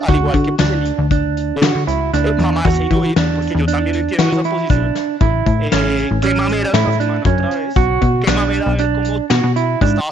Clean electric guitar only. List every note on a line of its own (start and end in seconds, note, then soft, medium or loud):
0.09 0.54 F#4 medium
0.60 1.05 D4 medium
1.11 1.57 D4 medium
1.62 1.85 F#4 medium
1.87 2.11 E4 medium
2.13 2.59 D4 medium
2.65 3.10 F#4 medium
3.17 3.62 D4 medium
3.68 4.13 D4 medium
4.19 4.42 F#4 medium
4.45 4.68 E4 medium
4.70 5.15 D4 medium
5.21 5.66 E4 medium
5.72 6.18 C#4 medium
6.23 6.69 C#4 medium
6.74 6.97 E4 medium
7.00 7.23 D4 medium
7.26 7.71 C#4 medium
7.76 8.22 F#4 loud
8.28 8.73 D4 medium
8.79 9.25 D4 medium
9.30 9.53 F#4 medium
9.56 9.79 E4 medium
9.82 10.01 D4 medium